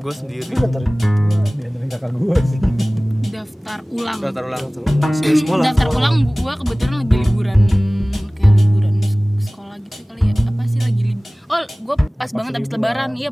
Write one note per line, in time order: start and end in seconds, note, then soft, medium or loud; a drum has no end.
0.11 closed hi-hat soft
0.41 closed hi-hat soft
0.55 0.85 C3 medium
0.55 closed hi-hat soft
0.86 1.02 A#2 medium
1.00 1.45 G#2 medium
1.00 closed hi-hat soft
1.30 closed hi-hat soft
1.46 closed hi-hat soft
1.91 closed hi-hat soft
2.35 2.63 C3 medium
2.35 closed hi-hat soft
2.63 2.79 A#2 medium
2.79 3.23 A2 medium
2.79 closed hi-hat soft
3.24 closed hi-hat soft
3.68 closed hi-hat soft
3.98 closed hi-hat soft
4.13 closed hi-hat soft
4.56 closed hi-hat soft
4.86 5.02 D3 medium
4.86 closed hi-hat soft
5.02 5.77 D#3 medium
5.02 closed hi-hat soft
5.46 closed hi-hat soft
5.77 5.90 C3 medium
5.77 closed hi-hat soft
5.91 6.20 A#2 medium
5.91 closed hi-hat soft
6.21 6.35 C#2 soft
6.36 6.66 F2 medium
6.36 closed hi-hat soft
6.66 6.80 A#2 medium
6.66 closed hi-hat soft
6.80 7.10 C3 medium
6.80 closed hi-hat soft
7.11 7.24 B2 medium
7.24 7.54 A#2 medium
7.24 closed hi-hat soft
7.54 7.68 G#2 medium
7.69 7.99 G2 medium
7.69 closed hi-hat soft
8.00 8.13 C2 soft
8.13 8.43 D#2 medium
8.13 closed hi-hat soft
8.43 9.42 G#2 medium
8.58 closed hi-hat soft
9.02 closed hi-hat soft
9.47 closed hi-hat soft
9.92 closed hi-hat soft
10.21 10.35 G#2 medium
10.36 11.07 A#2 medium
10.36 closed hi-hat soft
10.80 closed hi-hat soft
11.25 closed hi-hat soft
11.69 closed hi-hat soft
11.98 12.08 D#3 medium